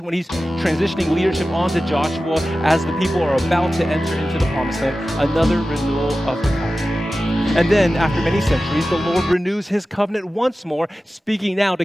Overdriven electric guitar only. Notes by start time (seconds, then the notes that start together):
0.30 E3 G3 B3 E4
0.65 G3 B3 E4
0.97 E3 G3 B3 E4
1.32 E3 G3 B3 E4
2.00 G3 B3 E4
2.35 E3 G3 B3 E4
2.70 G3 B3 E4
3.04 E3 G3 B3 E4
3.38 E3 G3 B3 E4
4.05 G3 B3 E4
4.41 A2 E3 A3 C#4 E4
4.74 A3 C#4 E4
5.08 E3 A3 C#4 E4
5.42 A2 E3 A3 C#4 E4
6.10 A3 C#4 E4
6.44 A2 E3 A3 C#4 E4
6.78 A3 C#4 E4
7.10 E3 A3 C#4 E4
7.46 A2 E3 A3 C#4 E4
8.14 A3 C#4 E4
8.48 E3
8.82 G3
9.14 G3